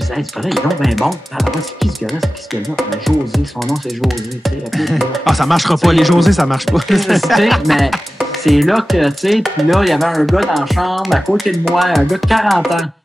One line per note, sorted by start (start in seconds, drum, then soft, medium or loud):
0.01 finger snap medium
0.01 kick loud
0.01 closed hi-hat medium
0.01 cowbell medium
0.29 closed hi-hat medium
0.43 closed hi-hat soft
0.57 finger snap medium
0.57 snare loud
0.57 closed hi-hat medium
0.71 closed hi-hat soft
0.71 cowbell medium
0.77 closed hi-hat soft
0.84 kick loud
0.84 closed hi-hat soft
0.91 closed hi-hat soft
0.98 finger snap medium
0.98 closed hi-hat soft
1.12 closed hi-hat medium
1.26 closed hi-hat soft
1.40 kick loud
1.40 closed hi-hat loud
1.47 snare loud
1.54 finger snap medium
1.54 closed hi-hat soft
1.57 closed hi-hat soft
1.61 closed hi-hat soft
1.64 closed hi-hat soft
1.67 closed hi-hat medium
1.81 kick loud
1.81 closed hi-hat soft
1.95 closed hi-hat medium
2.09 finger snap medium
2.09 closed hi-hat soft
2.23 kick loud
2.23 closed hi-hat medium
2.23 cowbell medium
2.37 closed hi-hat soft
2.51 finger snap medium
2.65 closed hi-hat soft
2.79 snare loud
2.79 closed hi-hat medium
2.92 closed hi-hat soft
2.92 cowbell medium
3.06 finger snap soft
3.06 kick loud
3.06 closed hi-hat medium
3.13 closed hi-hat soft
3.34 kick loud
3.34 closed hi-hat medium
3.48 closed hi-hat soft
3.62 finger snap medium
3.62 closed hi-hat medium
3.69 closed hi-hat medium
3.76 closed hi-hat medium
3.83 closed hi-hat soft
3.90 closed hi-hat medium
4.04 kick loud
4.04 closed hi-hat soft
4.11 finger snap medium
4.11 closed hi-hat soft
4.17 closed hi-hat medium
4.24 closed hi-hat soft
4.31 closed hi-hat soft
4.45 kick loud
4.45 closed hi-hat medium
4.45 cowbell medium
4.66 closed hi-hat soft
4.73 closed hi-hat medium
4.87 finger snap medium
4.87 closed hi-hat soft
5.01 snare loud
5.01 closed hi-hat medium
5.15 closed hi-hat soft
5.15 cowbell medium
5.29 finger snap medium
5.29 kick loud
5.29 closed hi-hat medium
5.43 open hi-hat medium
5.56 closed hi-hat medium
5.70 closed hi-hat soft
5.84 finger snap medium
5.84 kick loud
5.84 closed hi-hat medium
5.98 snare loud
5.98 closed hi-hat soft
6.02 snare medium
6.05 snare medium
6.09 snare medium
6.12 snare soft
6.12 closed hi-hat medium
6.16 snare soft
6.19 snare soft
6.23 kick loud
6.23 snare soft
6.23 open hi-hat medium
6.40 closed hi-hat medium
6.54 closed hi-hat soft
6.68 kick loud
6.68 closed hi-hat medium
6.68 cowbell loud
6.82 finger snap medium
6.82 closed hi-hat soft
6.88 finger snap medium
6.95 finger snap medium
7.02 finger snap soft
7.02 closed hi-hat medium
7.09 closed hi-hat soft
7.23 snare loud
7.23 closed hi-hat medium
7.37 finger snap soft
7.37 closed hi-hat soft
7.37 cowbell medium
7.42 cowbell medium
7.46 cowbell medium
7.51 kick loud
7.51 cowbell soft
7.56 cowbell soft
7.60 cowbell soft
7.65 open hi-hat medium
7.79 kick loud
7.79 closed hi-hat medium
7.93 finger snap medium
7.93 closed hi-hat soft
7.95 finger snap soft
7.97 finger snap soft
8.00 finger snap soft
8.02 finger snap soft
8.04 finger snap soft
8.04 closed hi-hat medium
8.20 snare loud
8.20 closed hi-hat soft
8.34 finger snap medium
8.48 kick loud
8.48 closed hi-hat medium
8.48 open hi-hat medium
8.62 closed hi-hat medium
8.76 closed hi-hat soft
8.90 finger snap medium
8.90 kick loud
8.90 closed hi-hat medium
8.90 cowbell loud
9.04 closed hi-hat soft
9.07 closed hi-hat soft
9.11 closed hi-hat soft
9.14 closed hi-hat soft
9.18 closed hi-hat medium
9.21 closed hi-hat soft
9.25 closed hi-hat soft
9.28 closed hi-hat soft
9.32 closed hi-hat soft
9.45 finger snap medium
9.45 snare loud
9.45 closed hi-hat medium
9.59 cowbell medium
9.73 kick loud
9.73 closed hi-hat medium
9.87 finger snap medium
9.87 open hi-hat medium
10.01 closed hi-hat medium
10.15 closed hi-hat soft
10.29 kick loud
10.43 finger snap medium
10.43 snare loud
10.43 closed hi-hat soft
10.56 closed hi-hat medium
10.70 kick loud
10.70 open hi-hat medium
10.98 closed hi-hat soft
11.05 finger snap medium
11.12 kick loud
11.12 closed hi-hat medium
11.12 cowbell medium
11.26 closed hi-hat soft
11.40 finger snap medium
11.40 closed hi-hat medium
11.54 closed hi-hat soft
11.68 snare loud
11.68 closed hi-hat medium
11.81 closed hi-hat soft
11.81 cowbell loud
11.95 finger snap medium
11.95 kick loud
11.95 closed hi-hat medium
12.09 open hi-hat medium
12.23 kick loud
12.37 closed hi-hat soft
12.51 finger snap medium
12.51 closed hi-hat loud
12.65 snare loud
12.72 closed hi-hat soft
12.79 cross-stick medium
12.79 closed hi-hat medium